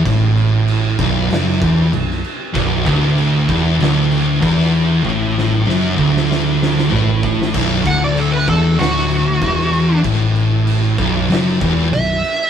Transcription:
<<
  \new Staff \with { instrumentName = "Lead electric guitar" } { \time 4/4 \key b \minor \tempo 4 = 96 r1 | r1 | r1 | r8 fis''16 d''16 a'16 b'16 a'8 fis'2 |
r2. e''4 | }
  \new Staff \with { instrumentName = "Distorted electric guitar" } { \clef bass \time 4/4 \key b \minor a,4. b,,8 fis,8 e,8 b,,8 r8 | b,,8 d,4 e,8 d,4 e,4 | a,4 fis,8 d,4. a,4 | b,,8 d,4 e,8 d,4 e,4 |
a,4. b,,8 fis,8 e,8 b,,8 r8 | }
  \new Staff \with { instrumentName = "Distorted electric guitar" } { \clef bass \time 4/4 \key b \minor a,4. b,,8 fis,8 e,8 b,,8 r8 | b,,8 d,4 e,8 d,4 e,4 | a,4 fis,8 d,4. a,4 | b,,8 d,4 e,8 d,4 e,4 |
a,4. b,,8 fis,8 e,8 b,,8 r8 | }
  \new Staff \with { instrumentName = "Distorted electric guitar" } { \clef bass \time 4/4 \key b \minor r1 | b,,8 d,4 e,8 d,4 e,4 | a,4 fis,8 d,4. a,4 | r1 |
r1 | }
  \new Staff \with { instrumentName = "Picked electric bass" } { \clef bass \time 4/4 \key b \minor a,,4. b,,,8 fis,,8 e,,8 b,,,8 r8 | b,,,8 d,,4 e,,8 d,,4 e,,4 | a,,4 fis,,8 d,,4. a,,4 | b,,,8 d,,4 e,,8 d,,4 e,,4 |
a,,4. b,,,8 fis,,8 e,,8 b,,,8 r8 | }
  \new DrumStaff \with { instrumentName = "Drums" } \drummode { \time 4/4 <cymc bd>8 cymc8 cymc8 <cymc bd>8 <cymc sn>8 <cymc bd>8 cymc16 sn16 cymc8 | <cymc bd>8 <cymc bd>8 cymc8 <cymc bd>8 <cymc sn>8 cymc8 <cymc bd>16 sn16 cymc8 | bd8 sn16 tommh16 sn8 bd16 sn16 sn8 sn16 sn16 tomfh8 bd16 sn16 | <cymc bd>8 <cymc bd>8 cymc8 <cymc bd>8 <cymc sn>8 cymc8 <cymc bd>16 sn16 cymc8 |
<cymc bd>8 cymc8 cymc8 <cymc bd>8 <cymc sn>8 <cymc bd>8 cymc8 cymc8 | }
>>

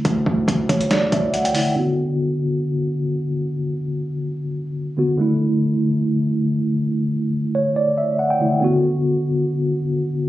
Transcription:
<<
  \new Staff \with { instrumentName = "Tine electric piano" } { \time 4/4 \key b \minor \tempo 4 = 140 r4. cis''8 d''8 e''8 fis''16 g''8. | r1 | r1 | r1 |
r4. cis''8 d''8 e''8 fis''16 g''8. | r1 | }
  \new Staff \with { instrumentName = "Tine electric piano" } { \time 4/4 \key b \minor <d a e'>2.~ <d a e'>8 <d a e'>8 | <d b fis'>1~ | <d b fis'>2.~ <d b fis'>8 <d b fis'>8 | <d a e'>1~ |
<d a e'>2.~ <d a e'>8 <d a e'>8 | <d b fis'>1 | }
  \new Staff \with { instrumentName = "808-style bass" } { \clef bass \time 4/4 \key b \minor d,8 d,8 d,8 d,4 d,4 r8 | r1 | r1 | r1 |
r1 | r1 | }
  \new DrumStaff \with { instrumentName = "Drums" } \drummode { \time 4/4 <hh bd>8 bd8 <hh bd>8 <hh bd>16 hh16 <hh sn>8 <hh bd>8 hh16 hh16 hho8 | r4 r4 r4 r4 | r4 r4 r4 r4 | r4 r4 r4 r4 |
r4 r4 r4 r4 | r4 r4 r4 r4 | }
>>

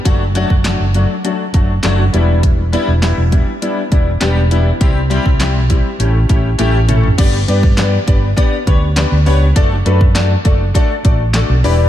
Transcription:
<<
  \new Staff \with { instrumentName = "Grand piano" } { \time 4/4 \key d \major \tempo 4 = 101 <fis a d' fis'>8 <fis a d' fis'>8 <fis a d' fis'>8 <fis a d' fis'>8 <fis a d' fis'>8 <fis a d' fis'>8 <fis a d' fis'>8 <g b d' e'>8~ | <g b d' e'>8 <g b d' e'>8 <g b d' e'>8 <g b d' e'>8 <g b d' e'>8 <g b d' e'>8 <g b d' g'>8 <g b d' e'>8 | <g c' e' g'>8 <g c' e' g'>8 <g c' e' g'>8 <g c' e' g'>8 <a cis' e' g'>8 <a cis' e' g'>8 <a cis' e' g'>8 <a cis' e' a'>8 | <b d' g' b' d''>8 <b d' g' b' d''>8 <b d' g' b' d''>8 <b d' g' b' d''>8 <b d' g' b' d''>8 <b d' g' b' cis''>8 <b d' g' b' d''>8 <b d' g' b' cis''>8 |
<a d' fis' a' d''>8 <a d' fis' a' b'>8 <a d' fis' a' d''>8 <a d' fis' a' d''>8 <a d' fis' a' d''>8 <a d' fis' a' d''>8 <a d' fis' a' d''>8 <d' e' g' b' d''>8 | }
  \new Staff \with { instrumentName = "Fingered electric bass" } { \clef bass \time 4/4 \key d \major fis,,8. fis,,8 fis,,8 r8. fis,,8 fis,,8 e,,8~ | e,,8. e,,8 e,,8 r8. e,,8 e,,4 | c,8. c,8 b,,8 r16 a,,8 a,,8 a,,4 | g,,8 g,4 g,,8 r8 d,8. d,16 cis,8 |
fis,,8 fis,4 fis,,8 r8 a,,8. b,,16 e,,8 | }
  \new DrumStaff \with { instrumentName = "Drums" } \drummode { \time 4/4 <hh bd>8 hh16 bd16 <hc hh sn>8 hh8 hh8 <hh bd>8 <hc hh sn>8 hh8 | <hh bd>8 hh8 <hc hh sn>8 <hh bd>8 hh8 <hh bd>8 <hc hh sn>8 hh8 | <hh bd>8 hh16 bd16 <hc hh sn>8 <hh bd>8 hh8 <hh bd>8 <hh tommh>8 <hh toml>16 tomfh16 | <cymc hh bd>8 hh16 bd16 <hc hh sn>8 <hh bd>8 <hh bd>8 <hh bd>8 <hc hh sn>8 hho8 |
<hh bd>8 hh16 bd16 <hc hh sn>8 <hh bd>8 <hh bd>8 <hh bd>8 <hc hh sn>8 hho8 | }
>>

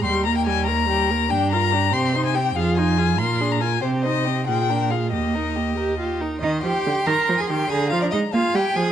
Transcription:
<<
  \new Staff \with { instrumentName = "Violin" } { \time 6/8 \key ees \major \tempo 4. = 94 c'''8 bes''16 g''16 aes''8 bes''4. | g''8 bes''4 c'''8. aes''16 g''8 | f''8 aes''4 c'''8. bes''16 aes''8 | c''8 ees''4 g''4 f''8 |
ees''2~ ees''8 r8 | c'''2. | bes''4. aes''4. | }
  \new Staff \with { instrumentName = "Violin" } { \time 6/8 \key ees \major g'8 bes'8 g'8 bes'8 g'8 bes'8 | g'8 bes'8 g'8 g'8 c''8 g'8 | aes'8 f'8 aes'8 bes'8 aes'8 bes'8 | g'8 c''8 g'8 aes'8 bes'8 aes'8 |
g'8 bes'8 g'8 bes'8 g'8 bes'8 | ees''8 g''4 bes''8. aes''16 g''8 | aes''8 f''16 d''16 ees''8 f''8 g''8 aes''8 | }
  \new Staff \with { instrumentName = "Cello" } { \time 6/8 \key ees \major ees,2. | g,4. c4. | f,4. bes,4. | c4. bes,4. |
ees,2~ ees,8 r8 | ees'8 g'4 bes'8. aes'16 g'8 | aes'8 f'16 d'16 ees'8 f'8 g'8 aes'8 | }
  \new Staff \with { instrumentName = "Viola" } { \time 6/8 \key ees \major g8 bes8 g8 bes8 g8 bes8 | d'8 f'8 d'8 c'8 ees'8 c'8 | f'8 ees'8 f'8 f'8 d'8 f'8 | c'8 ees'8 c'8 f'8 d'8 f'8 |
bes8 ees'8 bes8 g'8 f'8 ees'8 | ees8 f8 d8 ees8 f8 ees8 | d8 f8 aes8 bes8 g8 f8 | }
>>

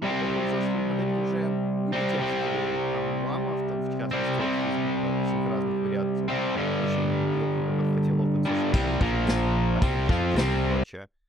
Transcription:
<<
  \new Staff \with { instrumentName = "Overdriven electric guitar" } { \clef bass \time 4/4 \key g \phrygian \tempo 4 = 110 <c g c'>2.~ <c g c'>8 <c g c'>8 | <c g c'>2.~ <c g c'>8 <c g c'>8 | <c g c'>2.~ <c g c'>8 <c g c'>8 | <g, d g>2.~ <g, d g>8 <g, d g>8 |
<c g c'>8 <bes, f bes>4. <c g c'>8 <f c' f'>8 <c g c'>4 | }
  \new Staff \with { instrumentName = "Fingered electric bass" } { \clef bass \time 4/4 \key g \phrygian r1 | r1 | r1 | r1 |
c,8 bes,,4. c,8 f,8 c,4 | }
  \new DrumStaff \with { instrumentName = "Drums" } \drummode { \time 4/4 r4 r4 r4 r4 | r4 r4 r4 r4 | r4 r4 r4 r4 | r4 r4 r4 r4 |
<cymc bd>8 bd8 <hho sn>4 <hho bd>8 <bd sn>8 <hho sn>4 | }
>>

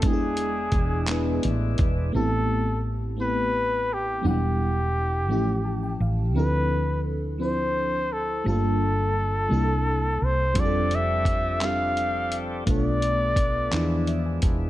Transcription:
<<
  \new Staff \with { instrumentName = "Flugelhorn" } { \time 6/8 \key a \minor \tempo 4. = 57 gis'2 r4 | a'4 r8 b'4 g'8 | g'2~ g'8 r8 | b'4 r8 c''4 a'8 |
a'2~ a'8 c''8 | d''8 e''4 f''4 r8 | d''2~ d''8 r8 | }
  \new Staff \with { instrumentName = "FM electric piano" } { \time 6/8 \key a \minor << { r2. | r2. | r2 a''16 g''16 f''8 | r2. |
r2. | r2. | r2 e''16 gis''16 a''8 | } \\ { <gis b d' e' g' gis'>4. <gis b d' e' b'>4. | <a b c' e' g'>4. <a b c' e' g'>4. | <fis g b d' e' fis''>4. <f a cis' e' g'>4. | <f c' d' e' a'>4. <f c' d' e' c''>4. |
<g a bes d' f' a'>4. <g bes d' e' a'>4. | <g c' d' f' gis' a'>4. <g c' d' f' g'>4. | <a b d' f' a'>4. <f b d' e' f' gis'>4. | } >> }
  \new Staff \with { instrumentName = "Tonewheel organ" } { \time 6/8 \key a \minor <gis d' e'>2. | r2. | r2. | r2. |
r2. | <f c' d' g' a'>2. | <a b>4. <f gis e'>4. | }
  \new Staff \with { instrumentName = "Fretless electric bass" } { \clef bass \time 6/8 \key a \minor e,,4 e,,4 a,,8 e,,8 | a,,2. | e,,4. a,,4 a,,8 | d,2. |
g,,4. c,4 c,8 | f,,2. | b,,4. e,4 e,,8 | }
  \new DrumStaff \with { instrumentName = "Drums" } \drummode { \time 6/8 <hh bd>8 hh8 <hh bd>8 <hc hh>8 hh8 <hh bd>8 | r4. r4. | r4. r4. | r4. r4. |
r4. r4. | <hh bd>8 hh8 <hh bd>8 <hc hh>8 hh8 hh8 | <hh bd>8 hh8 <hh bd>8 <hc hh>8 hh8 <hh bd>8 | }
>>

